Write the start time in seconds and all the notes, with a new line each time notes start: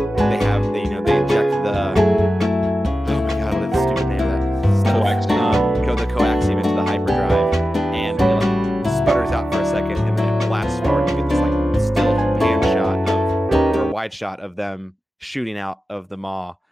Already playing: A1 E3 C#4 A4 B4 F#5 G#5
0.15 G#1 G#3 D4 F#4 B4, kick, closed hi-hat
0.19 B4 D5 G#5
0.40 G#1 D4 F#4 B4, cross-stick, closed hi-hat
0.63 closed hi-hat
0.85 kick, closed hi-hat
1.05 C#2 C#3 B3 F4 G#4 B4 C#5, kick, closed hi-hat
1.11 G#5
1.29 B3 F4 G#4 B5, cross-stick, closed hi-hat
1.52 G#5, closed hi-hat
1.74 F2 F5, kick, closed hi-hat
1.93 F#2 F#3 A3 E4 F#4 A4 E5, kick, cross-stick, closed hi-hat
1.97 G#4 G#5
2.18 F#2, closed hi-hat
2.40 A3 E4, cross-stick, closed hi-hat
2.62 kick, closed hi-hat
2.84 C#2 C#3, kick, closed hi-hat
3.07 A3 E4, closed hi-hat
3.29 cross-stick, closed hi-hat
3.51 F#2 A#3 E4, kick, closed hi-hat
3.72 C2 C3 G4 C5 F#5, kick, closed hi-hat
3.76 E5 A#5
3.96 C2, cross-stick, closed hi-hat
4.19 A#3 E4, closed hi-hat
4.41 kick, closed hi-hat
4.63 G2, kick, closed hi-hat
4.85 A#3 E4 G5, cross-stick, closed hi-hat
5.08 F#5, closed hi-hat
5.29 F#2 A3 D4 F#4 A#5, kick, closed hi-hat
5.50 B1 B2 A4 D5 F#5, kick, cross-stick, closed hi-hat
5.54 B4 B5
5.75 B1, closed hi-hat
5.97 cross-stick, closed hi-hat
6.19 A3 D4 F#4, kick, closed hi-hat
6.41 F#2, kick, closed hi-hat
6.63 A3 D4 F#4, closed hi-hat
6.86 cross-stick, closed hi-hat
7.07 B1 B3 D4 G4 A4 D5 F#5 G#5, kick, closed hi-hat
7.27 E2 E3 G4 B4 D5, kick, closed hi-hat
7.31 E5 B5
7.52 E2, cross-stick, closed hi-hat
7.74 B3 D4 G4, closed hi-hat
7.97 kick, closed hi-hat
8.17 A1 A2 G3 C#4 F#4 C#5 F#5, kick, closed hi-hat
8.22 B5
8.40 G3 C#4 F#4, cross-stick, closed hi-hat
8.64 closed hi-hat
8.84 C#2 F#3 E4, kick, closed hi-hat
9.05 D2 D3 D4 F#4 D5 E5, kick, cross-stick, closed hi-hat
9.11 C#6
9.28 D2, closed hi-hat
9.52 F#3 E4, cross-stick, closed hi-hat
9.74 kick, closed hi-hat
9.95 A1 A2, kick, closed hi-hat
10.17 F#3 E4, closed hi-hat
10.40 cross-stick, closed hi-hat
10.62 D2 F3 B3, kick, closed hi-hat
10.82 C#2 C#3 D4 F4 C#5, kick, closed hi-hat
10.88 B5
11.07 C#2, cross-stick, closed hi-hat
11.29 F3 B3 D4, closed hi-hat
11.51 kick, closed hi-hat
11.74 G#1 G#2, kick, closed hi-hat
11.96 F3 B3 D4 F5, cross-stick
12.18 G#5, closed hi-hat
12.39 F2 C#4 E4 F4 A4 C#5 D5 B5 C#6, kick, closed hi-hat
12.61 F#2 F#3 F#4 B4 C#5 E5, kick, cross-stick, closed hi-hat
12.66 A5
12.84 F#2, closed hi-hat
13.06 C#4 E4 A4, cross-stick, closed hi-hat
13.29 kick, closed hi-hat
13.49 D#2 D#3 C#4 G4 A#4 C#5 D#5, kick, closed hi-hat
13.53 B4 A#5
13.73 C#4 G4, closed hi-hat